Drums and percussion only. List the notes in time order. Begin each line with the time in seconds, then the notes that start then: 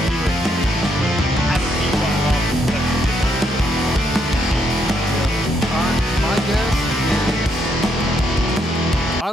0.07 kick, open hi-hat
0.26 kick, open hi-hat
0.44 snare, open hi-hat
0.55 snare
0.63 kick, crash
0.83 snare
0.99 high tom
1.19 mid tom
1.37 floor tom
1.55 kick, crash
1.74 open hi-hat
1.92 snare, open hi-hat
2.12 open hi-hat
2.30 kick, open hi-hat
2.50 open hi-hat
2.67 snare, open hi-hat
2.86 open hi-hat
3.04 kick, open hi-hat
3.23 kick, open hi-hat
3.41 snare, open hi-hat
3.60 kick, open hi-hat
3.79 open hi-hat
3.96 kick, open hi-hat
4.14 snare, open hi-hat
4.33 kick, crash
4.51 kick
4.70 open hi-hat
4.88 snare, open hi-hat
5.07 open hi-hat
5.25 kick, open hi-hat
5.43 open hi-hat
5.61 snare, open hi-hat
5.80 open hi-hat
5.99 kick, open hi-hat
6.17 kick, open hi-hat
6.36 snare, open hi-hat
6.54 kick, open hi-hat
6.72 kick, open hi-hat
6.90 open hi-hat
7.12 snare
7.29 snare
7.46 kick, crash
7.65 crash
7.82 snare, crash
8.00 crash
8.18 kick, crash
8.37 kick, crash
8.48 snare
8.56 snare, crash
8.75 crash
8.93 kick, crash
9.12 crash